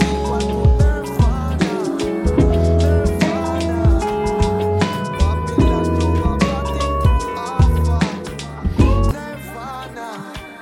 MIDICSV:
0, 0, Header, 1, 8, 480
1, 0, Start_track
1, 0, Tempo, 800000
1, 1436, Time_signature, 4, 2, 24, 8
1, 5466, End_track
2, 0, Start_track
2, 0, Title_t, "Clean electric guitar"
2, 0, Program_c, 0, 27
2, 0, Note_on_c, 0, 68, 79
2, 702, Note_off_c, 0, 68, 0
2, 1935, Note_on_c, 0, 64, 84
2, 2382, Note_off_c, 0, 64, 0
2, 2412, Note_on_c, 0, 68, 94
2, 2888, Note_on_c, 0, 71, 104
2, 2898, Note_off_c, 0, 68, 0
2, 3338, Note_off_c, 0, 71, 0
2, 3370, Note_on_c, 0, 71, 118
2, 3843, Note_off_c, 0, 71, 0
2, 3846, Note_on_c, 0, 73, 101
2, 4065, Note_off_c, 0, 73, 0
2, 4081, Note_on_c, 0, 73, 98
2, 4232, Note_off_c, 0, 73, 0
2, 4235, Note_on_c, 0, 71, 93
2, 5017, Note_off_c, 0, 71, 0
2, 5288, Note_on_c, 0, 73, 112
2, 5466, Note_off_c, 0, 73, 0
2, 5466, End_track
3, 0, Start_track
3, 0, Title_t, "Upright piano"
3, 0, Program_c, 1, 0
3, 0, Control_c, 1, 64, 127
3, 0, Note_on_c, 1, 63, 59
3, 0, Note_on_c, 1, 64, 63
3, 0, Note_on_c, 1, 66, 57
3, 0, Note_on_c, 1, 68, 59
3, 0, Note_on_c, 1, 73, 74
3, 1403, Note_off_c, 1, 64, 0
3, 1408, Note_off_c, 1, 63, 0
3, 1412, Note_off_c, 1, 66, 0
3, 1417, Note_off_c, 1, 68, 0
3, 1421, Note_off_c, 1, 73, 0
3, 1427, Note_on_c, 1, 64, 73
3, 1436, Note_on_c, 1, 75, 69
3, 1444, Note_on_c, 1, 66, 70
3, 1453, Note_on_c, 1, 68, 73
3, 1454, Note_off_c, 1, 75, 0
3, 1463, Note_on_c, 1, 75, 60
3, 1498, Note_off_c, 1, 75, 0
3, 1501, Note_on_c, 1, 76, 90
3, 3327, Note_off_c, 1, 64, 0
3, 3336, Note_off_c, 1, 66, 0
3, 3340, Note_off_c, 1, 68, 0
3, 3347, Note_on_c, 1, 64, 68
3, 3356, Note_on_c, 1, 63, 60
3, 3365, Note_off_c, 1, 76, 0
3, 3365, Note_on_c, 1, 66, 64
3, 3373, Note_on_c, 1, 68, 57
3, 3382, Note_on_c, 1, 75, 71
3, 5248, Note_off_c, 1, 64, 0
3, 5252, Note_off_c, 1, 63, 0
3, 5257, Note_off_c, 1, 66, 0
3, 5261, Note_off_c, 1, 68, 0
3, 5265, Note_off_c, 1, 75, 0
3, 5268, Note_on_c, 1, 54, 57
3, 5277, Note_on_c, 1, 64, 57
3, 5284, Control_c, 1, 64, 0
3, 5289, Note_on_c, 1, 80, 57
3, 5300, Note_on_c, 1, 57, 68
3, 5370, Control_c, 1, 64, 127
3, 5466, Note_off_c, 1, 54, 0
3, 5466, Note_off_c, 1, 57, 0
3, 5466, Note_off_c, 1, 64, 0
3, 5466, Note_off_c, 1, 80, 0
3, 5466, End_track
4, 0, Start_track
4, 0, Title_t, "Tine electric piano"
4, 0, Program_c, 2, 4
4, 959, Note_on_c, 2, 66, 70
4, 962, Note_on_c, 2, 63, 64
4, 1100, Note_off_c, 2, 66, 0
4, 1101, Note_off_c, 2, 63, 0
4, 1114, Note_on_c, 2, 64, 89
4, 1118, Note_on_c, 2, 61, 78
4, 1196, Note_off_c, 2, 64, 0
4, 1198, Note_off_c, 2, 61, 0
4, 1202, Note_on_c, 2, 68, 80
4, 1206, Note_on_c, 2, 64, 68
4, 1341, Note_off_c, 2, 68, 0
4, 1343, Note_off_c, 2, 64, 0
4, 1354, Note_on_c, 2, 71, 80
4, 1356, Note_on_c, 2, 68, 66
4, 2046, Note_off_c, 2, 71, 0
4, 2047, Note_off_c, 2, 68, 0
4, 5466, End_track
5, 0, Start_track
5, 0, Title_t, "Analog synth pad"
5, 0, Program_c, 3, 89
5, 0, Note_on_c, 3, 54, 86
5, 0, Note_on_c, 3, 56, 77
5, 0, Note_on_c, 3, 61, 93
5, 5252, Note_off_c, 3, 54, 0
5, 5252, Note_off_c, 3, 61, 0
5, 5253, Note_off_c, 3, 56, 0
5, 5466, End_track
6, 0, Start_track
6, 0, Title_t, "Upright bass"
6, 0, Program_c, 4, 32
6, 0, Note_on_c, 4, 37, 80
6, 453, Note_off_c, 4, 37, 0
6, 717, Note_on_c, 4, 39, 85
6, 928, Note_off_c, 4, 39, 0
6, 1348, Note_on_c, 4, 39, 84
6, 1426, Note_off_c, 4, 39, 0
6, 1438, Note_on_c, 4, 40, 109
6, 1780, Note_off_c, 4, 40, 0
6, 1825, Note_on_c, 4, 40, 81
6, 2372, Note_off_c, 4, 40, 0
6, 2640, Note_on_c, 4, 42, 89
6, 2849, Note_off_c, 4, 42, 0
6, 3120, Note_on_c, 4, 39, 93
6, 3329, Note_off_c, 4, 39, 0
6, 3360, Note_on_c, 4, 40, 113
6, 3700, Note_off_c, 4, 40, 0
6, 3750, Note_on_c, 4, 37, 93
6, 4294, Note_off_c, 4, 37, 0
6, 4557, Note_on_c, 4, 39, 82
6, 4768, Note_off_c, 4, 39, 0
6, 5188, Note_on_c, 4, 41, 79
6, 5267, Note_off_c, 4, 41, 0
6, 5278, Note_on_c, 4, 30, 104
6, 5466, Note_off_c, 4, 30, 0
6, 5466, End_track
7, 0, Start_track
7, 0, Title_t, "Muted upright bass strokes"
7, 2548, Note_on_c, 9, 29, 53
7, 2608, Note_off_c, 9, 29, 0
7, 5466, End_track
8, 0, Start_track
8, 0, Title_t, "Drums"
8, 0, Note_on_c, 9, 82, 76
8, 5, Note_on_c, 9, 26, 101
8, 8, Note_on_c, 9, 38, 117
8, 58, Note_off_c, 9, 82, 0
8, 65, Note_off_c, 9, 26, 0
8, 68, Note_off_c, 9, 38, 0
8, 146, Note_on_c, 9, 76, 77
8, 150, Note_on_c, 9, 82, 39
8, 206, Note_off_c, 9, 76, 0
8, 210, Note_off_c, 9, 82, 0
8, 237, Note_on_c, 9, 82, 49
8, 242, Note_off_c, 9, 82, 0
8, 242, Note_on_c, 9, 42, 81
8, 242, Note_on_c, 9, 82, 60
8, 302, Note_off_c, 9, 42, 0
8, 302, Note_off_c, 9, 82, 0
8, 388, Note_on_c, 9, 36, 98
8, 448, Note_off_c, 9, 36, 0
8, 477, Note_on_c, 9, 82, 66
8, 480, Note_on_c, 9, 36, 98
8, 537, Note_off_c, 9, 82, 0
8, 540, Note_off_c, 9, 36, 0
8, 624, Note_on_c, 9, 76, 57
8, 634, Note_on_c, 9, 82, 55
8, 684, Note_off_c, 9, 76, 0
8, 695, Note_off_c, 9, 82, 0
8, 713, Note_on_c, 9, 76, 74
8, 713, Note_on_c, 9, 82, 50
8, 716, Note_on_c, 9, 36, 101
8, 730, Note_off_c, 9, 82, 0
8, 730, Note_on_c, 9, 42, 69
8, 730, Note_on_c, 9, 82, 48
8, 773, Note_off_c, 9, 76, 0
8, 776, Note_off_c, 9, 36, 0
8, 790, Note_off_c, 9, 42, 0
8, 790, Note_off_c, 9, 82, 0
8, 955, Note_on_c, 9, 82, 68
8, 967, Note_off_c, 9, 82, 0
8, 967, Note_on_c, 9, 26, 81
8, 967, Note_on_c, 9, 82, 62
8, 970, Note_on_c, 9, 38, 104
8, 1027, Note_off_c, 9, 26, 0
8, 1027, Note_off_c, 9, 82, 0
8, 1030, Note_off_c, 9, 38, 0
8, 1104, Note_on_c, 9, 82, 48
8, 1164, Note_off_c, 9, 82, 0
8, 1191, Note_on_c, 9, 82, 55
8, 1197, Note_off_c, 9, 82, 0
8, 1197, Note_on_c, 9, 42, 63
8, 1197, Note_on_c, 9, 82, 46
8, 1257, Note_off_c, 9, 42, 0
8, 1257, Note_off_c, 9, 82, 0
8, 1359, Note_on_c, 9, 82, 48
8, 1419, Note_off_c, 9, 82, 0
8, 1437, Note_on_c, 9, 36, 106
8, 1440, Note_on_c, 9, 82, 71
8, 1497, Note_off_c, 9, 36, 0
8, 1500, Note_off_c, 9, 82, 0
8, 1584, Note_on_c, 9, 82, 42
8, 1644, Note_off_c, 9, 82, 0
8, 1674, Note_on_c, 9, 82, 52
8, 1682, Note_off_c, 9, 82, 0
8, 1682, Note_on_c, 9, 42, 68
8, 1682, Note_on_c, 9, 82, 43
8, 1742, Note_off_c, 9, 42, 0
8, 1742, Note_off_c, 9, 82, 0
8, 1834, Note_on_c, 9, 82, 48
8, 1894, Note_off_c, 9, 82, 0
8, 1914, Note_on_c, 9, 82, 69
8, 1920, Note_off_c, 9, 82, 0
8, 1920, Note_on_c, 9, 82, 68
8, 1928, Note_on_c, 9, 26, 88
8, 1931, Note_on_c, 9, 38, 111
8, 1980, Note_off_c, 9, 82, 0
8, 1988, Note_off_c, 9, 26, 0
8, 1991, Note_off_c, 9, 38, 0
8, 2064, Note_on_c, 9, 76, 82
8, 2071, Note_on_c, 9, 82, 41
8, 2124, Note_off_c, 9, 76, 0
8, 2131, Note_off_c, 9, 82, 0
8, 2158, Note_on_c, 9, 82, 50
8, 2163, Note_off_c, 9, 82, 0
8, 2163, Note_on_c, 9, 42, 80
8, 2163, Note_on_c, 9, 82, 59
8, 2223, Note_off_c, 9, 42, 0
8, 2223, Note_off_c, 9, 82, 0
8, 2309, Note_on_c, 9, 36, 92
8, 2369, Note_off_c, 9, 36, 0
8, 2395, Note_on_c, 9, 82, 64
8, 2402, Note_off_c, 9, 82, 0
8, 2402, Note_on_c, 9, 82, 63
8, 2462, Note_off_c, 9, 82, 0
8, 2542, Note_on_c, 9, 76, 64
8, 2557, Note_on_c, 9, 82, 53
8, 2602, Note_off_c, 9, 76, 0
8, 2617, Note_off_c, 9, 82, 0
8, 2633, Note_on_c, 9, 76, 69
8, 2633, Note_on_c, 9, 82, 49
8, 2654, Note_off_c, 9, 82, 0
8, 2654, Note_on_c, 9, 42, 68
8, 2654, Note_on_c, 9, 82, 49
8, 2693, Note_off_c, 9, 76, 0
8, 2714, Note_off_c, 9, 42, 0
8, 2714, Note_off_c, 9, 82, 0
8, 2878, Note_on_c, 9, 82, 73
8, 2889, Note_off_c, 9, 82, 0
8, 2889, Note_on_c, 9, 26, 88
8, 2889, Note_on_c, 9, 82, 61
8, 2892, Note_on_c, 9, 38, 109
8, 2949, Note_off_c, 9, 26, 0
8, 2949, Note_off_c, 9, 82, 0
8, 2952, Note_off_c, 9, 38, 0
8, 3026, Note_on_c, 9, 82, 43
8, 3086, Note_off_c, 9, 82, 0
8, 3110, Note_on_c, 9, 82, 53
8, 3120, Note_off_c, 9, 82, 0
8, 3120, Note_on_c, 9, 42, 62
8, 3120, Note_on_c, 9, 82, 47
8, 3180, Note_off_c, 9, 42, 0
8, 3180, Note_off_c, 9, 82, 0
8, 3281, Note_on_c, 9, 82, 45
8, 3341, Note_off_c, 9, 82, 0
8, 3357, Note_on_c, 9, 36, 105
8, 3361, Note_on_c, 9, 82, 62
8, 3365, Note_off_c, 9, 82, 0
8, 3365, Note_on_c, 9, 82, 73
8, 3417, Note_off_c, 9, 36, 0
8, 3425, Note_off_c, 9, 82, 0
8, 3503, Note_on_c, 9, 82, 46
8, 3563, Note_off_c, 9, 82, 0
8, 3596, Note_on_c, 9, 82, 47
8, 3603, Note_off_c, 9, 82, 0
8, 3603, Note_on_c, 9, 42, 60
8, 3603, Note_on_c, 9, 82, 42
8, 3663, Note_off_c, 9, 42, 0
8, 3663, Note_off_c, 9, 82, 0
8, 3839, Note_on_c, 9, 82, 77
8, 3842, Note_off_c, 9, 82, 0
8, 3842, Note_on_c, 9, 82, 69
8, 3847, Note_on_c, 9, 26, 86
8, 3850, Note_on_c, 9, 38, 108
8, 3902, Note_off_c, 9, 82, 0
8, 3907, Note_off_c, 9, 26, 0
8, 3910, Note_off_c, 9, 38, 0
8, 3990, Note_on_c, 9, 76, 75
8, 3991, Note_on_c, 9, 82, 41
8, 4050, Note_off_c, 9, 76, 0
8, 4051, Note_off_c, 9, 82, 0
8, 4082, Note_on_c, 9, 82, 48
8, 4084, Note_off_c, 9, 82, 0
8, 4084, Note_on_c, 9, 42, 78
8, 4084, Note_on_c, 9, 82, 60
8, 4144, Note_off_c, 9, 42, 0
8, 4144, Note_off_c, 9, 82, 0
8, 4228, Note_on_c, 9, 36, 97
8, 4288, Note_off_c, 9, 36, 0
8, 4319, Note_on_c, 9, 82, 67
8, 4320, Note_off_c, 9, 82, 0
8, 4320, Note_on_c, 9, 82, 70
8, 4380, Note_off_c, 9, 82, 0
8, 4466, Note_on_c, 9, 76, 55
8, 4474, Note_on_c, 9, 82, 53
8, 4526, Note_off_c, 9, 76, 0
8, 4534, Note_off_c, 9, 82, 0
8, 4555, Note_on_c, 9, 76, 72
8, 4555, Note_on_c, 9, 82, 46
8, 4556, Note_on_c, 9, 36, 99
8, 4571, Note_off_c, 9, 82, 0
8, 4571, Note_on_c, 9, 42, 66
8, 4571, Note_on_c, 9, 82, 51
8, 4615, Note_off_c, 9, 76, 0
8, 4616, Note_off_c, 9, 36, 0
8, 4631, Note_off_c, 9, 42, 0
8, 4631, Note_off_c, 9, 82, 0
8, 4706, Note_on_c, 9, 82, 50
8, 4766, Note_off_c, 9, 82, 0
8, 4801, Note_on_c, 9, 82, 73
8, 4808, Note_off_c, 9, 82, 0
8, 4808, Note_on_c, 9, 26, 91
8, 4808, Note_on_c, 9, 82, 68
8, 4811, Note_on_c, 9, 38, 102
8, 4868, Note_off_c, 9, 26, 0
8, 4868, Note_off_c, 9, 82, 0
8, 4871, Note_off_c, 9, 38, 0
8, 4946, Note_on_c, 9, 82, 43
8, 5006, Note_off_c, 9, 82, 0
8, 5033, Note_on_c, 9, 82, 60
8, 5035, Note_off_c, 9, 82, 0
8, 5035, Note_on_c, 9, 42, 66
8, 5035, Note_on_c, 9, 82, 47
8, 5095, Note_off_c, 9, 42, 0
8, 5095, Note_off_c, 9, 82, 0
8, 5276, Note_on_c, 9, 36, 100
8, 5278, Note_on_c, 9, 82, 60
8, 5283, Note_off_c, 9, 82, 0
8, 5283, Note_on_c, 9, 82, 69
8, 5336, Note_off_c, 9, 36, 0
8, 5343, Note_off_c, 9, 82, 0
8, 5420, Note_on_c, 9, 82, 44
8, 5466, Note_off_c, 9, 82, 0
8, 5466, End_track
0, 0, End_of_file